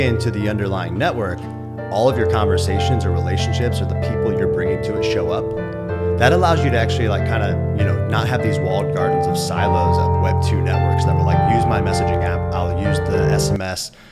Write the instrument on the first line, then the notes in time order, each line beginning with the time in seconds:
harp
Already playing: D4 A4 C5 F5
0.05 A#2 A#4
0.40 A3
0.75 D4
1.10 C4
1.43 A3
1.77 C4 A#4 D5
2.11 F2 A4 C5
2.45 C3
2.69 G5
2.76 A3 C5 F5
3.08 C4
3.38 A3 C5 E5
3.70 G3
3.95 E5
4.01 D2 A4 D5
4.34 A2
4.66 A3 A4 E5
4.96 E4
5.26 A3
5.56 F3 B4 D5
5.89 F2 A4 C5
6.23 C3
6.56 A3 C5 F5
6.88 G4
7.18 A3 C5 E5
7.49 E3
7.78 G2 B4 D5
8.11 D3
8.39 B3 C5 E5
8.70 A4
8.99 B3 D5 G5
9.28 F3
9.56 F2 G5 A#5
9.85 C3
10.14 C4
10.44 G4
10.73 C4 F5 A5
11.03 D#3
11.31 A#1 D5 G5
11.61 F2
11.91 C4 D5 F5
12.21 F4
12.52 C4
12.84 D3 A#4 D5
13.13 C2 G4 C5
13.50 G2